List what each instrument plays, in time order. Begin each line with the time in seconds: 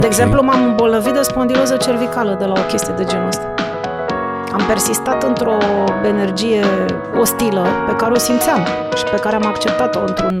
0.01 fingered electric bass B1, grand piano B3 F#4 D#5, kick
0.53 grand piano B3 F#4 D#5, snare
0.79 fingered electric bass F#1, kick
1.04 grand piano B3 F#4 D#5
1.29 fingered electric bass B1, kick
1.55 grand piano B3 F#4 D#5, snare
1.80 fingered electric bass E2, grand piano B2 B3 G#4 E5, kick
2.06 fingered electric bass E2
2.56 grand piano B3 G#4 E5, snare
2.82 fingered electric bass B1, kick
3.07 grand piano B3 G#4 E5
3.33 fingered electric bass B1, kick
3.59 fingered electric bass G#1, grand piano E5, snare
3.73 grand piano B4 E5
3.84 fingered electric bass E2, grand piano C#5 F#5, kick
3.99 grand piano B4 E5
4.08 fingered electric bass F#2, grand piano C#3 A#3 F#4 C#5, kick
4.59 grand piano A#3 F#4 G#4, snare
4.86 fingered electric bass C#2, kick
5.10 grand piano A#3 F#4 D#5
5.37 fingered electric bass F#2, kick
5.52 grand piano C#5 F#5
5.62 grand piano D#5 G#5, snare
5.78 grand piano E5 A#5
5.87 fingered electric bass C#2, grand piano G#2 B3 E4 C#5, kick
6.13 fingered electric bass C#2
6.63 grand piano B3 E4 C#5, snare
6.89 fingered electric bass G#1, kick
7.14 fingered electric bass F#2, grand piano C#3 A#3 F#4 C#5
7.39 fingered electric bass C#2, grand piano C#4 C#5 G#5, kick
7.64 fingered electric bass E2, grand piano A#3 C#4 F#4 A#4 C#5 F#5, snare
7.91 fingered electric bass F#1, mid tom
8.05 floor tom
8.15 fingered electric bass G#1, grand piano A#3 B3 D#4 F#4 D#5, kick, closed hi-hat, crash
8.30 clean electric guitar D#4
8.41 grand piano F#4 F#5, closed hi-hat
8.56 fingered electric bass G#1, clean electric guitar C#4, closed hi-hat
8.65 clean electric guitar B3, grand piano D#4 D#5, snare, closed hi-hat
8.92 fingered electric bass G#1, grand piano B3 B4, kick, closed hi-hat
9.07 clean electric guitar D#4, closed hi-hat
9.18 closed hi-hat
9.31 closed hi-hat
9.42 grand piano D#4 D#5, clean electric guitar D#4, closed hi-hat
9.56 closed hi-hat
9.68 fingered electric bass A#1, grand piano D#4 D#5, snare, closed hi-hat
9.93 fingered electric bass F#1, kick, snare, closed hi-hat
10.08 closed hi-hat
10.18 fingered electric bass G#1, grand piano E4 E5, kick, closed hi-hat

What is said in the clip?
de exemplu, m-am îmbolnăvit de spondiloză cervicală de la o chestie de genul ăsta. Am persistat într-o energie ostilă pe care o simțeam și pe care am acceptat-o într-un,